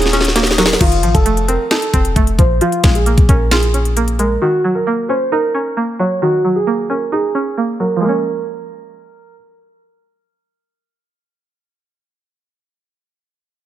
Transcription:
0.00 0.77 D#1 loud
0.00 0.13 D#3 medium
0.00 0.36 F#3 medium
0.00 0.34 A#3 medium
0.00 0.12 C#4 medium
0.00 0.81 D#4 loud
0.00 0.54 G#4 medium
0.00 0.77 C#5 medium
0.00 0.77 F#5 medium
0.00 0.77 D#6 medium
0.00 closed hi-hat medium
0.06 snare medium
0.13 0.81 C#4 medium
0.13 snare medium
0.13 closed hi-hat medium
0.21 snare medium
0.21 closed hi-hat medium
0.28 snare medium
0.35 0.81 A#3 medium
0.35 snare medium
0.35 closed hi-hat medium
0.43 snare medium
0.43 closed hi-hat medium
0.51 snare loud
0.58 0.81 F#3 medium
0.58 0.78 A#4 medium
0.58 snare medium
0.58 closed hi-hat medium
0.66 snare loud
0.73 snare medium
0.81 1.05 F1 loud
0.81 1.93 D#3 loud
0.81 1.13 F4 loud
0.81 kick loud
0.81 closed hi-hat medium
0.81 crash medium
0.92 closed hi-hat medium
1.03 1.14 A1 loud
1.03 2.16 F3 medium
1.03 closed hi-hat medium
1.14 1.58 F1 loud
1.14 1.46 A4 medium
1.14 kick medium
1.14 closed hi-hat medium
1.26 2.15 A3 medium
1.26 closed hi-hat medium
1.37 closed hi-hat medium
1.48 1.92 C4 medium
1.48 1.68 A#4 medium
1.48 closed hi-hat medium
1.71 2.61 D#4 loud
1.71 2.35 A4 medium
1.71 finger snap medium
1.71 snare loud
1.71 closed hi-hat medium
1.82 closed hi-hat medium
1.94 2.15 F1 loud
1.94 2.61 C4 medium
1.94 kick medium
1.94 closed hi-hat medium
2.05 closed hi-hat medium
2.16 2.38 F1 loud
2.16 2.61 A3 medium
2.16 kick loud
2.16 closed hi-hat medium
2.27 closed hi-hat medium
2.39 2.60 A#1 loud
2.39 2.60 F3 medium
2.39 2.58 C5 medium
2.39 kick loud
2.39 closed hi-hat medium
2.61 3.74 F3 loud
2.61 2.93 F4 medium
2.61 closed hi-hat medium
2.72 closed hi-hat medium
2.84 3.16 A#1 loud
2.84 3.96 G#3 medium
2.84 finger snap medium
2.84 kick medium
2.84 snare loud
2.84 closed hi-hat medium
2.95 3.27 G#4 medium
2.95 closed hi-hat medium
3.06 3.95 A#3 medium
3.06 closed hi-hat medium
3.18 3.28 A#1 loud
3.18 kick loud
3.18 closed hi-hat medium
3.29 4.38 A#1 loud
3.29 3.73 C#4 medium
3.29 3.48 A#4 medium
3.29 kick medium
3.29 closed hi-hat medium
3.51 4.42 F4 loud
3.51 4.15 G#4 medium
3.51 finger snap medium
3.51 snare loud
3.51 closed hi-hat medium
3.63 closed hi-hat medium
3.74 4.42 C#4 medium
3.74 closed hi-hat medium
3.85 closed hi-hat medium
3.97 4.42 A#3 medium
3.97 closed hi-hat medium
4.08 closed hi-hat medium
4.19 4.42 G#3 medium
4.19 4.38 A#4 medium
4.19 closed hi-hat medium
4.42 5.54 D#3 medium
4.42 4.73 F#4 loud
4.64 5.77 F#3 medium
4.75 5.07 A#4 medium
4.87 5.76 A#3 medium
5.09 5.53 C#4 medium
5.09 5.28 C5 medium
5.32 6.45 D#4 loud
5.32 5.96 A#4 medium
5.55 6.67 C#4 medium
5.77 6.66 A#3 medium
5.99 6.43 F#3 medium
5.99 6.19 C#5 medium
6.22 7.35 D#3 medium
6.22 6.54 F#4 loud
6.45 7.57 F#3 medium
6.56 6.88 G#4 medium
6.67 7.56 A#3 medium
6.90 7.34 C#4 medium
6.90 7.09 A#4 medium
7.12 8.02 D#4 medium
7.12 7.76 G#4 medium
7.35 8.02 C#4 medium
7.57 8.02 A#3 medium
7.80 8.02 F#3 medium
7.80 8.00 A#4 medium
7.96 12.33 F3 medium
8.01 12.37 G#3 medium
8.01 9.34 A#4 medium
8.05 12.41 A#3 medium
8.05 12.45 C#4 medium

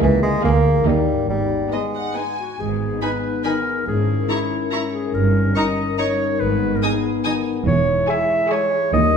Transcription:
0.00 0.35 C#2 medium
0.00 0.37 C#3 medium
0.00 0.22 E3 medium
0.00 0.29 A#3 soft
0.00 1.30 A#3 medium
0.00 0.33 A#3 medium
0.00 0.41 E4 soft
0.00 0.38 G#4 soft
0.00 0.87 G#4 medium
0.00 0.33 G#4 medium
0.00 0.81 A#4 soft
0.00 0.33 E5 soft
0.23 0.79 D3 soft
0.23 0.44 G#3 medium
0.31 0.72 A#3 soft
0.35 0.84 F4 soft
0.44 0.77 D2 medium
0.44 0.78 D2 medium
0.44 0.75 A#3 medium
0.44 0.88 A#3 medium
0.44 0.76 G#4 medium
0.44 0.75 F5 medium
0.69 1.23 D#3 soft
0.73 1.25 A#3 soft
0.78 1.20 D#4 soft
0.83 1.21 D#2 medium
0.83 1.18 A#3 medium
0.83 1.30 A#4 soft
0.83 1.18 D#5 soft
0.87 1.21 D#2 medium
0.87 1.29 G3 medium
0.87 2.38 D#4 medium
0.87 1.19 D#4 soft
1.12 2.53 G#2 soft
1.17 3.82 B3 soft
1.21 3.02 D#4 soft
1.25 1.64 G#1 soft
1.25 1.64 G#2 medium
1.25 1.74 G3 medium
1.25 2.80 G#4 soft
1.30 2.36 B3 soft
1.72 2.16 G#3 medium
1.72 2.05 B3 soft
1.72 2.05 D#4 soft
1.72 1.81 D#5 soft
1.95 2.16 F#5 soft
2.16 2.49 B3 soft
2.16 2.48 D#4 soft
2.16 2.59 G#5 soft
2.38 2.61 F#4 medium
2.59 2.95 G#1 soft
2.59 2.95 G#2 soft
2.59 3.86 G#2 soft
2.59 3.83 B3 soft
2.59 3.83 D#4 soft
2.59 3.02 G#4 medium
2.81 3.23 G#4 soft
3.02 3.10 D#4 soft
3.02 3.44 B4 medium
3.02 3.10 G#5 soft
3.02 3.10 B5 soft
3.24 3.65 G#4 soft
3.44 3.89 D#3 soft
3.44 3.52 D#4 soft
3.44 3.87 A#4 medium
3.44 3.52 G#5 soft
3.44 3.52 B5 soft
3.66 5.16 G#4 soft
3.87 4.23 G#1 soft
3.87 5.16 G#2 soft
3.87 4.23 G#2 medium
3.87 6.37 C#4 soft
3.87 5.14 E4 soft
3.87 4.29 G#4 medium
4.09 4.50 A#4 soft
4.29 4.37 E4 soft
4.29 5.16 E4 soft
4.29 4.72 E4 medium
4.29 4.37 A#5 soft
4.29 4.38 C#6 soft
4.51 4.92 A#4 soft
4.72 5.16 G#3 soft
4.72 4.80 E4 soft
4.72 4.80 A#5 soft
4.72 4.80 C#6 soft
4.93 5.16 G#4 medium
4.93 5.34 A#4 soft
5.14 5.49 G1 soft
5.14 6.42 G2 soft
5.14 5.49 G2 medium
5.14 7.63 D#4 soft
5.14 5.56 A#4 medium
5.36 5.76 A#4 soft
5.56 5.64 D#4 soft
5.56 6.81 D#4 soft
5.56 5.98 D#5 medium
5.56 5.65 A#5 soft
5.56 5.64 C#6 soft
5.98 6.42 G3 soft
5.98 6.07 D#4 soft
5.98 6.42 C#5 medium
5.98 6.06 A#5 soft
5.98 6.07 C#6 soft
6.19 6.42 A#4 soft
6.40 6.75 G#1 medium
6.40 7.68 G#2 soft
6.40 6.75 G#2 medium
6.40 7.64 B3 medium
6.40 6.77 B4 medium
6.61 7.02 G#4 soft
6.76 6.85 A#4 soft
6.82 7.68 D#4 soft
6.82 6.91 D#4 soft
6.82 7.25 G#4 medium
6.82 6.90 G#5 soft
6.82 6.90 D#6 soft
7.03 7.45 G#4 soft
7.24 7.68 D#3 soft
7.24 7.33 D#4 soft
7.24 7.32 G#5 medium
7.24 7.32 D#6 soft
7.46 7.87 G#4 soft
7.66 8.00 E1 medium
7.66 8.00 E2 medium
7.66 8.95 E3 medium
7.66 8.91 G#3 medium
7.66 8.93 E4 medium
7.66 8.06 C#5 medium
7.88 8.29 G#4 medium
8.08 8.95 E4 soft
8.08 8.40 G#4 medium
8.08 8.53 E5 medium
8.08 8.40 G#5 medium
8.08 8.40 C#6 medium
8.30 8.71 G#4 medium
8.51 8.95 G#3 soft
8.51 8.82 G#4 medium
8.51 8.93 C#5 medium
8.51 8.83 G#5 medium
8.51 8.83 C#6 medium
8.72 8.95 G#4 medium
8.93 9.17 D#2 medium
8.93 9.17 D#3 medium
8.93 9.17 G3 medium
8.93 9.17 D#4 medium
8.93 9.17 D#5 medium

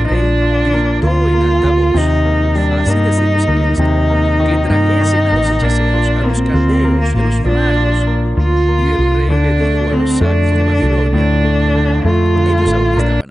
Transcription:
0.00 0.73 A#3 medium
0.00 0.42 F4 medium
0.06 0.15 D#4 medium
0.10 0.98 A#1 medium
0.10 1.91 F3 medium
0.10 1.04 D4 loud
0.42 1.03 F4 medium
0.73 1.32 A#3 soft
1.03 1.60 D2 medium
1.03 1.63 F4 soft
1.03 1.98 F4 medium
1.34 1.93 A#3 soft
1.64 1.93 D2 medium
1.64 1.94 F4 soft
1.94 2.82 D#2 loud
1.94 3.74 C3 medium
1.94 2.60 D#4 medium
2.25 2.86 A#3 medium
2.55 3.75 G3 soft
2.55 2.91 D4 medium
2.86 3.44 G2 loud
2.86 3.46 A#3 medium
2.86 3.79 D#4 loud
3.18 4.36 D#4 soft
3.48 3.77 D2 medium
3.48 4.08 A#3 medium
3.78 4.66 D#2 medium
3.78 5.59 C3 medium
3.78 4.67 D#4 medium
4.10 4.68 A#3 medium
4.40 5.00 D#3 medium
4.70 5.33 G2 loud
4.70 5.30 A#3 medium
4.70 5.65 D#4 loud
5.01 5.60 D#3 medium
5.31 5.60 A1 medium
5.31 5.61 A#3 soft
5.62 6.50 A#1 loud
5.62 6.22 A#3 medium
5.62 6.25 D4 loud
5.93 6.52 F4 medium
6.23 6.83 A#3 soft
6.23 6.31 C4 medium
6.30 6.39 A#3 medium
6.37 6.99 C4 loud
6.54 7.12 D2 medium
6.54 7.13 F4 medium
6.84 8.03 A#3 medium
7.00 7.14 A#3 medium
7.15 7.44 A1 medium
7.15 7.45 A#3 medium
7.15 7.74 F4 soft
7.45 8.33 A#1 loud
7.45 9.26 F3 medium
7.45 8.12 D4 medium
7.76 8.35 F4 medium
8.07 8.67 A#3 soft
8.37 8.95 D2 medium
8.37 8.98 F4 medium
8.37 9.27 F4 medium
8.68 9.28 A#3 soft
8.98 9.29 C2 medium
8.98 9.29 F4 soft
9.29 10.17 D2 medium
9.29 9.90 D3 medium
9.29 9.94 D4 medium
9.61 10.20 A3 soft
9.92 10.50 D3 medium
9.92 10.23 C4 medium
10.21 10.79 F2 medium
10.21 10.80 A3 medium
10.21 11.10 D4 medium
10.52 11.71 D3 soft
10.82 11.11 C2 medium
10.82 11.43 A3 soft
11.13 12.01 D2 loud
11.13 12.93 A2 medium
11.13 12.02 D4 loud
11.44 12.04 A3 medium
11.75 12.34 D3 medium
12.04 12.67 F2 medium
12.04 12.65 A3 medium
12.04 13.00 F4 loud
12.36 12.95 D3 medium
12.66 12.95 A1 medium
12.66 12.96 A3 soft
12.97 13.21 A#1 medium
12.97 13.21 A#3 medium
12.97 13.21 D4 loud

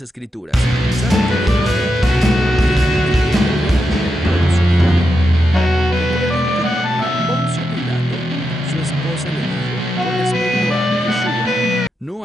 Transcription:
0.53 0.89 B1 medium
0.53 0.91 B2 medium
0.53 0.91 F#3 medium
0.53 0.92 B3 medium
0.53 kick medium
0.53 closed hi-hat medium
0.91 1.08 B1 medium
0.91 1.07 B2 medium
0.91 1.07 F#3 medium
0.91 closed hi-hat soft
1.10 1.45 F#2 medium
1.10 1.47 F#3 medium
1.10 1.47 C#4 medium
1.10 1.48 F#4 medium
1.10 1.29 A4 medium
1.10 snare medium
1.10 closed hi-hat medium
1.30 1.47 B4 medium
1.47 1.99 A2 medium
1.47 2.03 A3 medium
1.47 2.03 E4 medium
1.47 2.03 A4 medium
1.47 1.68 D5 medium
1.47 kick medium
1.47 closed hi-hat medium
1.66 2.05 B4 medium
1.66 closed hi-hat medium
2.02 2.55 B1 medium
2.02 2.57 B2 medium
2.02 2.58 F#3 medium
2.02 2.58 B3 medium
2.02 3.66 F#4 loud
2.02 kick medium
2.02 closed hi-hat medium
2.21 snare medium
2.21 closed hi-hat medium
2.58 3.11 D2 medium
2.58 3.13 D3 medium
2.58 3.13 A3 medium
2.58 3.14 D4 medium
2.58 kick medium
2.58 closed hi-hat medium
2.77 kick medium
2.77 closed hi-hat medium
3.14 3.31 A2 medium
3.14 3.32 A3 medium
3.14 3.32 E4 medium
3.14 3.32 A4 medium
3.14 kick medium
3.14 closed hi-hat soft
3.32 3.67 D2 medium
3.32 3.69 D3 medium
3.32 3.69 A3 medium
3.32 3.69 D4 medium
3.32 snare loud
3.32 closed hi-hat medium
3.69 4.21 D2 medium
3.69 4.24 D3 medium
3.69 4.25 A3 medium
3.69 4.24 D4 medium
3.69 kick loud
3.69 closed hi-hat medium
3.89 snare soft
4.25 4.95 F2 medium
4.25 4.98 F3 medium
4.25 4.99 C4 medium
4.25 4.99 F4 medium
4.25 high tom medium
4.34 high tom medium
4.43 mid tom medium
4.80 floor tom medium
4.89 floor tom medium
4.98 5.32 B2 medium
4.98 5.33 F#3 medium
5.35 5.52 B2 medium
5.35 5.52 F#3 medium
5.53 5.88 B2 medium
5.53 5.88 F#3 medium
5.53 5.62 C#4 medium
5.53 5.64 D#4 medium
5.53 5.94 F#4 medium
5.92 6.08 B2 medium
5.92 6.08 F#3 medium
5.92 6.28 B4 medium
6.09 6.43 B2 medium
6.09 6.44 G#3 medium
6.30 6.68 D5 medium
6.47 6.62 B2 medium
6.47 6.64 G#3 medium
6.64 6.98 B2 medium
6.64 6.99 A3 medium
6.64 6.87 F#5 medium
6.85 7.04 A5 medium
7.02 7.19 B2 medium
7.02 7.19 A3 medium
7.02 7.56 E5 medium
7.20 7.54 E2 medium
7.20 7.54 B2 medium
7.57 7.74 E2 medium
7.57 7.74 B2 medium
7.77 8.10 E2 medium
7.77 8.10 B2 medium
8.12 8.29 E2 medium
8.12 8.29 B2 medium
8.31 8.65 E2 medium
8.31 8.65 C#3 medium
8.68 8.85 E2 medium
8.68 8.85 C#3 medium
8.87 9.20 E2 medium
8.87 9.20 D3 medium
9.26 9.41 E2 medium
9.26 9.41 D3 medium
9.43 9.76 B2 medium
9.43 9.77 F#3 medium
9.80 9.95 B2 medium
9.80 9.96 F#3 medium
9.97 10.31 B2 medium
9.97 10.31 F#3 medium
9.97 10.37 F#4 loud
10.35 10.51 B2 medium
10.35 10.52 F#3 medium
10.35 10.70 B4 loud
10.54 10.87 B2 medium
10.54 10.87 G#3 medium
10.71 11.10 D5 medium
10.91 11.07 B2 medium
10.91 11.07 G#3 medium
11.08 11.42 B2 medium
11.08 11.42 A3 medium
11.08 11.29 F#5 medium
11.27 11.45 A5 medium
11.45 11.62 B2 medium
11.45 11.62 A3 medium
11.45 11.87 B4 medium
11.63 11.87 B2 medium
11.63 11.87 F#3 medium

